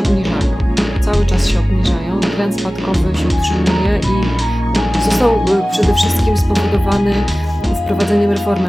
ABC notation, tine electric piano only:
X:1
M:4/4
L:1/8
Q:1/4=83
K:Ebm
V:1 name="Tine electric piano"
[A,B,DF]4- [A,B,DF] [A,B,DF]3 | [G,DEF]4- [G,DEF] [F,G,DE]3 | [A,CEF]4- [A,CEF] [A,CEF]3 |]